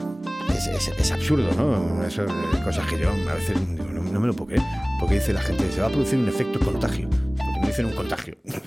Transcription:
Already playing: reed electric piano F3 G#3 C4 D4
0.23 overdriven electric guitar C5, closed hi-hat
0.41 overdriven electric guitar C5
0.48 fingered electric bass F#1, overdriven electric guitar F5, kick, snare, closed hi-hat
0.74 overdriven electric guitar C5, closed hi-hat
0.92 overdriven electric guitar C5
0.99 fingered electric bass F1, reed electric piano G3 A3 C4 D#4, overdriven electric guitar A4, kick, closed hi-hat
1.25 closed hi-hat
1.39 reed electric piano G3 A3 C4 D#4
1.50 reed electric piano G3 A3 C4 F4, snare, closed hi-hat
1.76 reed electric piano G3 A3 C4 D4, closed hi-hat
1.90 reed electric piano G3 A3 C4 D#4
2.01 closed hi-hat
2.27 reed electric piano G3 A3 C4 F4, overdriven electric guitar C5, closed hi-hat
2.45 overdriven electric guitar C5
2.52 fingered electric bass D#2, overdriven electric guitar F5, kick, snare, closed hi-hat
2.67 reed electric piano G3 A3 C4 D#4
2.78 overdriven electric guitar C5, closed hi-hat
2.95 overdriven electric guitar C5
3.03 fingered electric bass F1, overdriven electric guitar A4, kick, closed hi-hat
3.29 closed hi-hat
3.55 snare, closed hi-hat
3.79 reed electric piano G3 A3 C4 D4, closed hi-hat
4.06 reed electric piano G3 A3 C4 D#4, closed hi-hat
4.31 closed hi-hat
4.57 fingered electric bass A1, overdriven electric guitar A5, kick, snare, closed hi-hat
4.74 overdriven electric guitar G5
4.82 fingered electric bass C2, overdriven electric guitar A5, closed hi-hat
5.00 overdriven electric guitar G5
5.08 fingered electric bass C2, reed electric piano G3 A#3 D4 E4, kick, closed hi-hat
5.12 overdriven electric guitar D5
5.25 overdriven electric guitar C5
5.33 overdriven electric guitar D5, closed hi-hat
5.47 reed electric piano G3 A#3 D4 E4
5.52 overdriven electric guitar C5
5.59 reed electric piano G3 A#3 D4 G4, snare, closed hi-hat
5.63 overdriven electric guitar A4
5.84 reed electric piano G3 A#3 D4 E4, closed hi-hat
5.89 overdriven electric guitar G4
5.98 reed electric piano G3 A#3 D4 G4
6.09 closed hi-hat
6.35 reed electric piano G3 A#3 D4 G4, closed hi-hat
6.61 fingered electric bass A#1, kick, snare, closed hi-hat
6.74 reed electric piano G3 A#3 D4 E4
6.86 closed hi-hat
7.12 fingered electric bass C2, kick, closed hi-hat
7.37 overdriven electric guitar A5, closed hi-hat
7.55 overdriven electric guitar G5
7.63 snare, closed hi-hat
7.67 overdriven electric guitar D5
7.81 overdriven electric guitar C5
7.88 reed electric piano G3 A#3 D4 E4, overdriven electric guitar A4, closed hi-hat
8.06 overdriven electric guitar G4

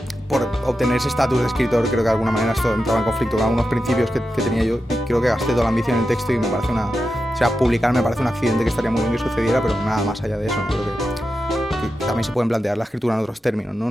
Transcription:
0.02 fingered electric bass G1
0.32 tenor saxophone G3, upright piano D4 G4 B4, clean electric guitar D4 G4 B4, closed hi-hat
0.53 fingered electric bass B1, kick, cross-stick
0.82 fingered electric bass C2, tenor saxophone B3, clean electric guitar D4 G4 B4, upright piano D4 G4 B4, closed hi-hat
1.04 fingered electric bass D2, upright piano G4 B4
1.33 fingered electric bass B1, upright piano D4 G4 B4, clean electric guitar D4 G4 B4, closed hi-hat
1.44 tenor saxophone B3
1.55 fingered electric bass A1, tenor saxophone D4, kick, cross-stick
1.84 fingered electric bass F#1, clean electric guitar D4 G4 B4, upright piano D4 G4 B4, closed hi-hat
2.06 fingered electric bass G1, tenor saxophone E4
2.22 tenor saxophone E4 F4
2.35 clean electric guitar D4 F4 B4, upright piano F4 G4 B4, closed hi-hat
2.42 tenor saxophone G4
2.57 fingered electric bass B1, tenor saxophone F4, kick, cross-stick
2.79 tenor saxophone D#4
2.86 clean electric guitar D4 F4 B4, tenor saxophone E4, upright piano F4 G4 B4, closed hi-hat
3.08 fingered electric bass C2, upright piano G4 C5
3.25 tenor saxophone C4
3.37 fingered electric bass C2, upright piano E4 G4 C5, clean electric guitar E4 G4 C5, cross-stick, closed hi-hat
3.41 tenor saxophone B3
3.58 fingered electric bass A1, kick, cross-stick
3.87 fingered electric bass F#1, upright piano E4 G4 C5, clean electric guitar E4 G4 C5, closed hi-hat
3.92 tenor saxophone A3
4.09 fingered electric bass G1
4.38 upright piano D4 G4 B4, clean electric guitar D4 G4 B4, closed hi-hat
4.60 fingered electric bass B1, kick, cross-stick
4.89 fingered electric bass C2, upright piano D4 G4 B4, clean electric guitar D4 G4 B4, closed hi-hat
5.11 fingered electric bass D2, tenor saxophone B3, upright piano G4 B4
5.28 tenor saxophone C4
5.40 fingered electric bass B1, upright piano D4 G4 B4, clean electric guitar D4 G4 B4, cross-stick, closed hi-hat
5.45 tenor saxophone D4
5.62 fingered electric bass A1, tenor saxophone C4, kick, cross-stick
5.84 tenor saxophone A#3
5.91 fingered electric bass F#1, tenor saxophone B3, upright piano D4 G4 B4, clean electric guitar D4 G4 B4, open hi-hat
6.13 fingered electric bass G1, hi-hat pedal
6.29 tenor saxophone G3
6.42 clean electric guitar D4 F4 B4, upright piano F4 G4 B4, closed hi-hat
6.47 tenor saxophone B3
6.63 fingered electric bass B1, kick, cross-stick
6.93 clean electric guitar D4 F4 B4, upright piano F4 G4 B4, closed hi-hat
6.97 tenor saxophone E4
7.14 fingered electric bass C2, upright piano G4 C5
7.44 fingered electric bass G1, clean electric guitar E4 G4 C5, upright piano E4 G4 C5, closed hi-hat
7.65 fingered electric bass A1, kick, cross-stick
7.94 fingered electric bass F#1, clean electric guitar E4 G4 C5, upright piano E4 G4 C5, closed hi-hat
8.15 fingered electric bass G1, tenor saxophone D4
8.45 clean electric guitar D4 G4 B4, upright piano D4 G4 B4, closed hi-hat
8.52 tenor saxophone C4
8.66 fingered electric bass A1, tenor saxophone B3, kick, snare
8.96 fingered electric bass C2, clean electric guitar D4 G4 B4, upright piano D4 G4 B4, closed hi-hat
9.03 tenor saxophone D4
9.17 fingered electric bass B1, tenor saxophone D4, upright piano G4 B4
9.47 fingered electric bass A1, clean electric guitar D4 G4 B4, upright piano D4 G4 B4, tenor saxophone E4, closed hi-hat
9.68 fingered electric bass G1, kick, snare
9.97 clean electric guitar D4 G4 B4, upright piano D4 G4 B4, closed hi-hat
10.19 fingered electric bass G1
10.47 clean electric guitar D4 F4 B4, upright piano F4 G4 B4, tenor saxophone F4, closed hi-hat
10.69 fingered electric bass A1, tenor saxophone G4, kick, snare
10.98 fingered electric bass B1, clean electric guitar D4 F4 B4, upright piano F4 G4 B4, closed hi-hat
11.05 tenor saxophone D4
11.20 fingered electric bass C2, tenor saxophone E4, upright piano G4 C5
11.49 clean electric guitar E4 G4 C5, upright piano E4 G4 C5, closed hi-hat
11.56 tenor saxophone G4
11.71 fingered electric bass D2, tenor saxophone F#4, kick, snare
12.00 fingered electric bass F#1, clean electric guitar E4 G4 C5, upright piano E4 G4 C5, tenor saxophone E4, closed hi-hat
12.21 fingered electric bass G1, tenor saxophone D4

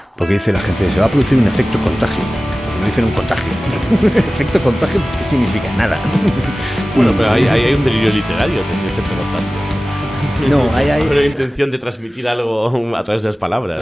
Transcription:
0.22 lead electric guitar E4 E5
0.55 picked electric bass D1, overdriven electric guitar D2 A2 D3, lead electric guitar D4 D5, kick, crash
0.71 picked electric bass D1, overdriven electric guitar D2 A2 D3
0.87 picked electric bass D2, overdriven electric guitar D2 A2 D3, snare, crash
1.04 picked electric bass A1, overdriven electric guitar D2 A2 D3, lead electric guitar B3 B4, kick
1.20 picked electric bass G1, overdriven electric guitar D2 A2 D3, lead electric guitar A3 A4, kick, crash
1.37 picked electric bass D1, overdriven electric guitar D2 A2 D3
1.53 picked electric bass D1, overdriven electric guitar D2 A2 D3, lead electric guitar A3 A4, snare, crash
1.70 picked electric bass D1, overdriven electric guitar D2 A2 D3
1.85 picked electric bass D1, overdriven electric guitar D2 A2 D3, lead electric guitar A3 A4, kick, crash
2.02 picked electric bass D1, overdriven electric guitar D2 A2 D3
2.18 picked electric bass D1, overdriven electric guitar D2 A2 D3, snare, crash
2.34 picked electric bass D1, overdriven electric guitar D2 A2 D3, lead electric guitar D4 D5, kick
2.52 picked electric bass D1, overdriven electric guitar D2 A2 D3, kick, crash
2.68 overdriven electric guitar D2 A2 D3
2.83 picked electric bass D#1, overdriven electric guitar D2 A2 D3, lead electric guitar F#4 F#5, snare, crash
3.01 overdriven electric guitar D2 A2 D3
3.14 picked electric bass E1, overdriven electric guitar E2, lead electric guitar E4 E5, kick, crash
3.18 overdriven electric guitar B2 E3
3.33 picked electric bass E1, overdriven electric guitar E2 B2 E3
3.49 overdriven electric guitar E2 B2 E3, picked electric bass E2, snare, crash
3.64 picked electric bass B1, overdriven electric guitar E2 B2 E3, lead electric guitar C#4 C#5, kick
3.81 picked electric bass A1, overdriven electric guitar E2 B2 E3, lead electric guitar B3 B4, kick, crash
3.98 picked electric bass E1, overdriven electric guitar E2 B2 E3
4.14 picked electric bass E1, overdriven electric guitar E2 B2 E3, lead electric guitar B3 B4, snare, crash
4.31 picked electric bass E1, overdriven electric guitar E2 B2 E3
4.47 picked electric bass E1, overdriven electric guitar E2 B2 E3, lead electric guitar B3 B4, kick, crash
4.64 picked electric bass E1, overdriven electric guitar E2 B2 E3
4.81 picked electric bass E1, overdriven electric guitar E2 B2 E3, snare, crash
4.97 picked electric bass E1, overdriven electric guitar E2 B2 E3, lead electric guitar E4 E5, kick
5.14 picked electric bass E1, overdriven electric guitar E2 B2 E3, kick, crash
5.30 overdriven electric guitar E2 B2 E3
5.46 picked electric bass E1, overdriven electric guitar E2 B2 E3, snare, crash
5.62 picked electric bass G1, overdriven electric guitar G2 D3 G3
5.78 picked electric bass G1, overdriven electric guitar G2 D3 G3, kick, crash
5.94 picked electric bass G1, overdriven electric guitar G2 D3 G3
6.11 overdriven electric guitar G2 D3 G3, picked electric bass G2, lead electric guitar A3 A4, snare, crash
6.27 picked electric bass D1, overdriven electric guitar G2 D3 G3, lead electric guitar B3 B4, kick
6.43 picked electric bass B1, overdriven electric guitar G2 D3 G3, lead electric guitar F#4 F#5, kick, crash
6.59 picked electric bass G1, overdriven electric guitar G2 D3 G3
6.76 picked electric bass G1, overdriven electric guitar G2 D3 G3, snare, crash
6.91 picked electric bass G1, overdriven electric guitar G2 D3 G3, lead electric guitar E4
6.96 lead electric guitar E5
7.08 picked electric bass G1, overdriven electric guitar G2 D3 G3, lead electric guitar D4 D5, kick, crash
7.25 picked electric bass G1, overdriven electric guitar G2 D3 G3, lead electric guitar D4 D5
7.41 picked electric bass G1, overdriven electric guitar G2 D3 G3, snare, crash
7.57 picked electric bass G1, overdriven electric guitar G2 D3 G3, kick
7.74 picked electric bass G1, overdriven electric guitar G2 D3 G3, kick, crash
7.90 overdriven electric guitar G2 D3 G3
8.05 picked electric bass A1, overdriven electric guitar A2 E3 A3, lead electric guitar E4 E5, snare, crash
8.23 overdriven electric guitar A2 E3 A3
8.39 picked electric bass G1, overdriven electric guitar G2 D3 G3, lead electric guitar D4 D5, kick, crash
8.56 picked electric bass G1, overdriven electric guitar G2 D3 G3
8.72 overdriven electric guitar G2 D3 G3, picked electric bass G2, snare, crash
8.88 picked electric bass D1, overdriven electric guitar G2 D3 G3, lead electric guitar B3 B4, kick
9.05 picked electric bass B1, overdriven electric guitar G2 D3 G3, lead electric guitar D4 D5, kick, crash
9.20 picked electric bass G1, overdriven electric guitar G2 D3 G3
9.37 picked electric bass G1, overdriven electric guitar G2 D3 G3, snare, crash
9.53 picked electric bass G1, overdriven electric guitar G2 D3 G3
9.69 picked electric bass G1, overdriven electric guitar G2 D3 G3, kick, snare
9.87 picked electric bass G1, overdriven electric guitar G2 D3 G3
10.02 picked electric bass G1, overdriven electric guitar G2 D3 G3, high tom
10.19 picked electric bass G1, overdriven electric guitar G2 D3 G3
10.36 picked electric bass B1, overdriven electric guitar B2 F#3 B3, kick, mid tom
10.52 overdriven electric guitar B2 F#3 B3, mid tom
10.68 picked electric bass D1, overdriven electric guitar D2 A2 D3, floor tom
10.84 overdriven electric guitar D2 A2 D3, floor tom
11.01 picked electric bass D1, overdriven electric guitar D2 A2 D3, kick, crash
11.17 picked electric bass D1, overdriven electric guitar D2 A2, lead electric guitar A3 A4, open hi-hat

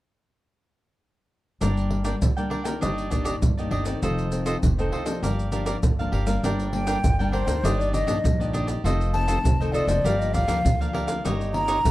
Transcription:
1.61 upright bass G1, nylon-string guitar G2 G3 A#3 D4, cavaquinho D4 A#4 D5 G5, pandeiro, maracas, surdo
1.77 pandeiro, maracas
1.90 pandeiro
2.04 nylon-string guitar G3 A#3 D4, cavaquinho D4 A#4 D5 G5, pandeiro, maracas
2.21 upright bass D2, nylon-string guitar D3, pandeiro, maracas, surdo
2.37 nylon-string guitar G3 A#3 D4, cavaquinho A#4 D5 G5, pandeiro, maracas
2.50 cavaquinho D4 A#4 D5 G5, pandeiro
2.64 nylon-string guitar D#3 A#3 D4, cavaquinho A#4 D5 G5, pandeiro, maracas
2.81 upright bass G1, nylon-string guitar G2, cavaquinho D4 G4 D5 D#5, pandeiro, maracas, surdo
2.98 pandeiro, maracas
3.10 nylon-string guitar D#3 A#3 D4, cavaquinho D4 G4 D5 D#5, pandeiro, maracas, surdo
3.24 cavaquinho D4 G4 D5 D#5, pandeiro, maracas
3.42 upright bass G1, nylon-string guitar G2, pandeiro, maracas, surdo
3.58 nylon-string guitar D#3 A#3 D4, cavaquinho G4 D5 D#5, pandeiro, maracas
3.71 upright bass G1, cavaquinho D4 G4 D5 D#5, pandeiro
3.85 nylon-string guitar D#3 A3 C4, cavaquinho G4 D5 D#5, pandeiro, maracas
4.02 upright bass F1, nylon-string guitar F2, cavaquinho F4 A4 C5 D#5, pandeiro, maracas, surdo
4.18 pandeiro, maracas
4.31 nylon-string guitar D#3 A3 C4, pandeiro, maracas
4.46 cavaquinho F4 A4 C5 D#5, pandeiro, maracas
4.63 upright bass F1, nylon-string guitar C3, pandeiro, maracas, surdo
4.78 nylon-string guitar D#3 A3 C4, cavaquinho A4 C5 D#5, pandeiro, maracas
4.92 cavaquinho F4 A4 C5 D#5, pandeiro
5.05 nylon-string guitar F3 A#3 D4, cavaquinho A4 C5 D#5, pandeiro, maracas
5.22 upright bass G1, nylon-string guitar G2, cavaquinho G4 A#4 D5 F5, pandeiro, maracas, surdo
5.39 pandeiro, maracas
5.52 nylon-string guitar F3 A#3 D4, cavaquinho G4 A#4 D5 F5, pandeiro, maracas
5.66 cavaquinho G4 A#4 D5 F5, pandeiro, maracas
5.82 upright bass G1, nylon-string guitar D3, pandeiro, maracas, surdo
5.99 nylon-string guitar F3 A#3 D4, cavaquinho A#4 D5 F5, pandeiro, maracas
6.12 upright bass G1, cavaquinho G4 A#4 D5 F5, pandeiro
6.26 nylon-string guitar G3 A#3 D4, cavaquinho A#4 D5 F5, pandeiro, maracas
6.43 upright bass G1, nylon-string guitar G2, cavaquinho D4 A#4 D5 G5, pandeiro, maracas, surdo
6.60 pandeiro, maracas
6.72 nylon-string guitar G3 A#3 D4, flute G5, pandeiro
6.87 cavaquinho D4 A#4 D5 G5, pandeiro, maracas
7.04 upright bass G1, nylon-string guitar D3, pandeiro, maracas, surdo
7.19 nylon-string guitar G3 A#3 D4, cavaquinho A#4 D5 G5, pandeiro, maracas
7.32 cavaquinho D4 A#4 D5 G5, flute C5, pandeiro
7.46 upright bass D2, nylon-string guitar D#3 A#3 D4, cavaquinho A#4 D5 G5, pandeiro, maracas
7.63 upright bass G1, nylon-string guitar G2, cavaquinho D4 G4 D5 D#5, pandeiro, maracas, surdo
7.80 flute D5, pandeiro, maracas
7.93 cavaquinho D4 G4 D5 D#5, flute D#5, pandeiro, maracas
8.07 upright bass A#1, nylon-string guitar D#3 A#3 D4, cavaquinho D4 G4 D5 D#5, pandeiro, maracas
8.24 upright bass A#1, nylon-string guitar G2, pandeiro, maracas, surdo
8.40 nylon-string guitar D#3 A#3 D4, cavaquinho G4 D5 D#5, pandeiro, maracas
8.53 cavaquinho D4 G4 D5 D#5, pandeiro, maracas
8.67 cavaquinho G4 D5 D#5, pandeiro, maracas
8.84 upright bass F1, nylon-string guitar F2 D#3 A3 C4, cavaquinho F4 A4 C5 D#5, pandeiro, maracas, surdo
9.01 pandeiro, maracas
9.13 nylon-string guitar D#3 A3 C4, flute A5, pandeiro
9.27 cavaquinho F4 A4 C5 D#5, pandeiro, maracas
9.44 upright bass F1, nylon-string guitar C3, pandeiro, maracas, surdo
9.60 nylon-string guitar D#3 A3 C4, cavaquinho A4 C5 D#5, pandeiro, maracas
9.72 cavaquinho F4 A4 C5 D#5, flute D5, pandeiro, maracas
9.87 upright bass F1, nylon-string guitar F3 A#3 D4, cavaquinho A4 C5 D#5, pandeiro, maracas
10.04 upright bass G1, nylon-string guitar G2, cavaquinho G4 A#4 D5 F5, pandeiro, maracas, surdo
10.19 flute D#5, pandeiro, maracas
10.33 cavaquinho G4 A#4 D5 F5, flute F5, pandeiro, maracas, surdo
10.48 upright bass D2, nylon-string guitar F3 A#3 D4, cavaquinho G4 A#4 D5 F5, pandeiro, maracas
10.65 upright bass D2, nylon-string guitar D3, pandeiro, maracas, surdo
10.80 nylon-string guitar F3 A#3 D4, cavaquinho A#4 D5 F5, pandeiro, maracas
10.93 cavaquinho G4 A#4 D5 F5, pandeiro
11.07 cavaquinho A#4 D5 F5, pandeiro, maracas
11.24 upright bass G1, nylon-string guitar G2 D#3 A#3 C#4, cavaquinho D#4 G4 C#5 D#5, pandeiro, maracas, surdo
11.41 pandeiro, maracas
11.53 nylon-string guitar D#3 A#3 C#4, flute A#5, pandeiro
11.68 cavaquinho D#4 G4 C#5 D#5, pandeiro, maracas
11.84 upright bass G1, nylon-string guitar G2, pandeiro, maracas, surdo

